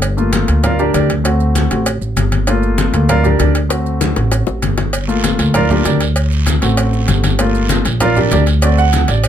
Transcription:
Already playing: upright bass G1
0.02 cowbell, high conga, maracas
0.17 grand piano A3 A#3 F4, high conga, maracas
0.33 cowbell, high conga, maracas
0.48 upright bass D2, cowbell, high conga, maracas
0.64 grand piano F4 A#4 D5 F5, cowbell, high conga, low conga, maracas
0.79 grand piano D4 G4 A#4 D5, high conga, maracas
0.94 upright bass D2, grand piano D4 G4 A#4 D5, cowbell, high conga, maracas
1.10 cowbell, high conga, maracas
1.24 grand piano A3 C4 F#4, cowbell, high conga, maracas
1.40 high conga, maracas
1.55 cowbell, high conga, maracas
1.71 upright bass A1, grand piano A3 C4 F#4, cowbell, high conga, maracas
1.86 cowbell, high conga, maracas
2.01 upright bass A1, high conga, maracas
2.16 upright bass G1, cowbell, high conga, maracas
2.32 cowbell, high conga, maracas
2.47 grand piano A3 A#3 F4, cowbell, high conga, maracas
2.63 high conga, maracas
2.78 cowbell, high conga, maracas
2.93 upright bass D2, grand piano A3 A#3 F4, cowbell, high conga, maracas
3.09 grand piano F4 A#4 D5 F5, cowbell, high conga, low conga, maracas
3.24 grand piano D4 G4 A#4 D5, high conga, low conga, maracas
3.39 upright bass D2, grand piano D4 G4 A#4 D5, cowbell, high conga, maracas
3.55 cowbell, maracas
3.69 grand piano A3 C4 F#4, cowbell, high bongo, high conga, maracas
3.86 high conga, maracas
4.01 cowbell, high bongo, high conga, maracas
4.16 upright bass A1, cowbell, high bongo, high conga, maracas
4.32 cowbell, low bongo, high conga, maracas
4.47 upright bass A1, low bongo, high conga, maracas
4.62 upright bass G1, cowbell, high conga, maracas
4.78 cowbell, low bongo, high conga, maracas
4.93 cowbell, high conga, long guiro, maracas
5.08 grand piano A3 A#3 F4, high conga, maracas
5.24 cowbell, high conga, short guiro, maracas
5.39 upright bass D2, cowbell, high conga, short guiro, maracas
5.54 grand piano F4 A#4 D5 F5, cowbell, high conga, low conga, long guiro, maracas
5.69 grand piano A3 A#3 D4 F4 G4 A#4 D5, high conga, low conga, maracas
5.85 upright bass D2, grand piano D4 G4 A#4 D5, cowbell, high conga, short guiro, maracas
6.00 cowbell, short guiro, maracas
6.16 cowbell, high conga, long guiro, maracas
6.32 high conga, maracas
6.46 cowbell, high conga, short guiro, maracas
6.61 upright bass A1, grand piano A3 C4 F#4, cowbell, high conga, short guiro, maracas
6.77 cowbell, high conga, long guiro, maracas
6.93 high conga, maracas
7.08 upright bass G1, cowbell, high conga, short guiro, maracas
7.24 cowbell, high conga, short guiro, maracas
7.39 grand piano A3 A#3 F4, cowbell, high conga, long guiro, maracas
7.54 high conga, maracas
7.69 cowbell, high conga, short guiro, maracas
7.85 upright bass A#1, cowbell, high conga, short guiro, maracas
8.00 grand piano F4 A#4 D5 F5, cowbell, high conga, low conga, long guiro, maracas
8.16 grand piano D4 G4 A#4 D5, high conga, low conga, maracas
8.31 upright bass D2, grand piano D4 G4 A#4 D5, cowbell, high conga, short guiro, maracas
8.46 cowbell, short guiro, maracas
8.62 grand piano A3 C4 F#4 D5, cowbell, high conga, long guiro, maracas
8.78 grand piano F#5, high conga, maracas
8.93 cowbell, high conga, short guiro, maracas
9.08 upright bass A1, grand piano D5, cowbell, high conga, short guiro, maracas
9.24 cowbell, high conga, long guiro, maracas

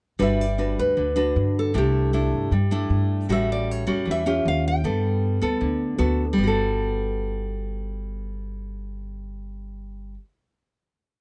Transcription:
0.19 upright bass G1, nylon-string guitar G3 D4 F#4 B4 E5
0.41 nylon-string guitar D5
0.58 nylon-string guitar D4 F#4 B4
0.78 upright bass D2, nylon-string guitar B4
0.97 upright bass D2, nylon-string guitar D3
1.16 nylon-string guitar D4 F#4 B4
1.36 upright bass G2
1.59 nylon-string guitar A4
1.74 upright bass C2, nylon-string guitar C3 A3 D4 E4 G4
2.13 nylon-string guitar A3 D4 E4
2.32 upright bass G2
2.51 upright bass G2, nylon-string guitar G3
2.71 nylon-string guitar A3 D4 E4
2.90 upright bass G2
3.29 upright bass A1, nylon-string guitar A2 G3 C#4 F#4 E5
3.52 nylon-string guitar D5
3.71 nylon-string guitar C#5
3.87 upright bass E2, nylon-string guitar G3 C#4 F#4
4.06 upright bass E2, nylon-string guitar E3
4.11 nylon-string guitar E5
4.26 nylon-string guitar C#4 F4 G4
4.45 upright bass D#2, nylon-string guitar F5
4.68 nylon-string guitar G5
4.84 upright bass G2, nylon-string guitar G3 B3 A4
5.42 upright bass D2, nylon-string guitar B3 A4
5.61 upright bass D2, nylon-string guitar D3
5.98 upright bass D2, nylon-string guitar B3 F#4 A4
6.33 nylon-string guitar G3
6.38 upright bass G1, nylon-string guitar B3
6.43 nylon-string guitar F#4 A4

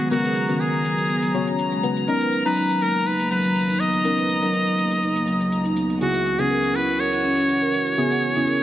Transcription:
Already playing: string section C#3 F#3 B3
0.11 synth stab C#3 B3 F#4 A#4, marimba G#3, muted trumpet F#4, string section A#5, shaker
0.24 marimba G#4, shaker
0.36 shaker
0.48 synth stab C#3 B3 F#4 A#4, marimba D#3, shaker
0.60 marimba B3, muted trumpet G#4, shaker
0.73 marimba D#3, shaker
0.85 marimba F#3, shaker
0.98 shaker
1.09 marimba B3, shaker
1.22 marimba F#3, shaker
1.34 synth stab C#3 B3 F#4 C#5, shaker
1.47 marimba C#4, shaker
1.59 shaker
1.72 marimba G#3, shaker
1.83 synth stab C#3 B3 F#4 B4, marimba G#3, shaker
1.96 shaker
2.08 string section C#2 D#3, marimba B3, synth stab C#4 D#4 A#4, muted trumpet A#4, shaker
2.21 marimba B4, shaker
2.32 shaker
2.45 marimba F#3, synth stab C#4 D#4 A#5, muted trumpet B4, shaker
2.57 marimba D#4, shaker
2.70 marimba F#3, shaker
2.81 marimba A#3, muted trumpet A#4, shaker
2.95 shaker
3.06 marimba D#4, muted trumpet B4, shaker
3.19 marimba A#3, shaker
3.31 marimba F#3, muted trumpet B4, shaker
3.44 marimba F#3, shaker
3.55 shaker
3.68 marimba D#4, shaker
3.79 marimba B3, muted trumpet D#5, shaker
3.93 shaker
4.04 marimba B3, synth stab C#4 D#4 A#4, shaker
4.17 marimba B4, shaker
4.29 shaker
4.42 marimba F#3, synth stab C#4 D#4 A#4, shaker
4.53 marimba D#4, shaker
4.66 marimba F#3, shaker
4.78 marimba A#3, shaker
4.91 shaker
5.02 marimba D#4, shaker
5.16 marimba A#3, shaker
5.27 marimba F#3, shaker
5.40 marimba F#3, shaker
5.52 shaker
5.65 marimba D#4, shaker
5.76 marimba B3, shaker
5.90 shaker
6.01 synth stab C#3 B3 E4 G#4, string section E3 F#4, marimba F#4, muted trumpet F#4, shaker
6.14 marimba F#5, shaker
6.26 shaker
6.39 synth stab C#3 B3 E4 G#4, marimba C#4, muted trumpet G#4, shaker
6.50 marimba A#4, shaker
6.63 marimba C#4, shaker
6.75 marimba E4, muted trumpet B4, shaker
6.88 shaker
6.99 marimba A#4, muted trumpet C#5, shaker
7.12 marimba E4, shaker
7.24 marimba C#4, shaker
7.37 marimba C#4, shaker
7.49 shaker
7.62 marimba A#4, shaker
7.73 shaker
7.86 shaker
7.98 synth stab C#3 B3 E4 G#4, marimba F#4, string section G#4, shaker
8.11 marimba F#5, shaker
8.22 shaker
8.35 synth stab C#3 B3 E4 G#4, marimba C#4, shaker
8.47 marimba A#4, shaker

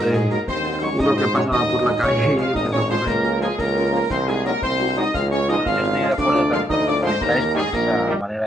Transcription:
Already playing: tuba G#2, euphonium A#3, woodwind section A#4, piccolo A#5
0.13 french horn section G#3 D#4 F#4, euphonium G#3, woodwind section G#4, trumpet section G#4, piccolo G#5, snare
0.29 trombone section F#3 G#3, french horn section G#3 D#4 F#4, euphonium A#3, woodwind section A#4, trumpet section A#4, piccolo A#5, snare
0.47 tuba D#2, euphonium C4, woodwind section C5, trumpet section C5, piccolo C6, concert bass drum, snare
0.64 french horn section G#3 D#4 F#4
0.81 trombone section F#3 G#3, french horn section G#3 D#4 F#4, euphonium C#4, woodwind section C#5, trumpet section C#5, piccolo C#6
0.99 tuba G#2, euphonium D#4, woodwind section D#5, trumpet section D#5, piccolo D#6, concert bass drum, snare
1.16 french horn section G#3 D#4 F#4, euphonium C4, trumpet section C5, woodwind section C5, piccolo C6, snare
1.33 trombone section F#3 G#3, french horn section G#3 D#4 F#4, euphonium C#4, woodwind section C#5, trumpet section C#5, piccolo C#6, snare
1.51 tuba D#2, euphonium D#4, trumpet section D#5, woodwind section D#5, piccolo D#6, concert bass drum, snare
1.68 french horn section G#3 D#4 F#4
1.85 trombone section F#3 G#3, french horn section G#3 D#4 F#4
2.03 tuba C#2, euphonium C#4, trumpet section C#5, woodwind section C#5, piccolo C#6, concert bass drum, snare, crash
2.20 french horn section G#3 C#4 F4, snare
2.37 trombone section F3 G#3, french horn section G#3 C#4 F4, euphonium F4, woodwind section F5, trumpet section F5, piccolo F6, snare
2.54 tuba G#1, euphonium D#4, woodwind section D#5, trumpet section D#5, piccolo D#6, concert bass drum, snare
2.71 french horn section G#3 C#4 F4, euphonium C#4, woodwind section C#5, trumpet section C#5, piccolo C#6
2.89 trombone section F3 G#3, french horn section G#3 C#4 F4, euphonium C4, woodwind section C5, trumpet section C5, piccolo C6
3.06 tuba C#2, euphonium A#3, woodwind section A#4, trumpet section A#4, piccolo A#5, concert bass drum, snare
3.24 french horn section A#3 C#4 F4, snare
3.41 trombone section F3 A#3, euphonium G#3, french horn section A#3 C#4 F4, woodwind section G#4, trumpet section G#4, piccolo G#5, snare
3.58 tuba C#2, euphonium A#3, woodwind section A#4, trumpet section A#4, piccolo A#5, concert bass drum, snare
3.76 french horn section A#3 C#4 F4
3.92 trombone section F3 A#3, french horn section A#3 C#4 F4
4.10 tuba C2, euphonium C4, woodwind section C5, trumpet section C5, piccolo C6, concert bass drum, snare, crash
4.27 french horn section G#3 D#4 F#4, euphonium G#3, trumpet section G#4, woodwind section G#4, piccolo G#5, snare
4.44 trombone section F#3 G#3, french horn section G#3 D#4 F#4, euphonium A#3, woodwind section A#4, trumpet section A#4, piccolo A#5, snare
4.62 tuba C2, euphonium C4, woodwind section C5, trumpet section C5, piccolo C6, concert bass drum, snare
4.79 french horn section G#3 D#4 F#4
4.97 trombone section F#3 G#3, french horn section G#3 D#4 F#4, euphonium D#4, woodwind section D#5, trumpet section D#5, piccolo D#6
5.13 tuba C#2, euphonium F4, woodwind section F5, trumpet section F5, piccolo F6, concert bass drum, snare
5.30 french horn section G#3 C#4 F4, euphonium C#4, woodwind section C#5, trumpet section C#5, piccolo C#6, snare
5.48 trombone section F3 G#3, french horn section G#3 C#4 F4, euphonium D#4, woodwind section D#5, trumpet section D#5, piccolo D#6, snare
5.65 tuba G#1, euphonium F4, woodwind section F5, trumpet section F5, piccolo F6, concert bass drum, snare
5.83 french horn section G#3 C#4 F4
6.00 trombone section F3 G#3, french horn section G#3 C#4 F4
6.17 tuba D2, euphonium D4, woodwind section D5, trumpet section D5, piccolo D6, concert bass drum, snare, crash
6.34 french horn section G#3 A#3 F4, snare
6.51 trombone section F3 G#3, french horn section G#3 A#3 F4, euphonium F4, woodwind section F5, trumpet section F5, piccolo F6, snare
6.69 tuba D2, euphonium D#4, woodwind section D#5, trumpet section D#5, piccolo D#6, concert bass drum, snare
6.86 french horn section G#3 A#3 F4, euphonium D4, woodwind section D5, trumpet section D5, piccolo D6
7.03 trombone section F3 G#3, french horn section G#3 A#3 F4, euphonium C4, woodwind section C5, trumpet section C5, piccolo C6
7.21 tuba D#2, euphonium A#3, woodwind section A#4, trumpet section A#4, piccolo A#5, concert bass drum, snare
7.38 french horn section G3 A#3 D#4
7.54 trombone section D#3 G3, french horn section G3 A#3 D#4, euphonium G#3, woodwind section G#4, trumpet section G#4, piccolo G#5
7.72 tuba A#1, euphonium A#3, woodwind section A#4, trumpet section A#4, piccolo A#5, concert bass drum, snare
7.90 french horn section G3 A#3 D#4
8.06 trombone section D#3 G3, french horn section G3 A#3 D#4

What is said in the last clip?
de uno que pasaba por la calle y empezó a correr. bueno, yo estoy de acuerdo también con lo que comentáis, con esa manera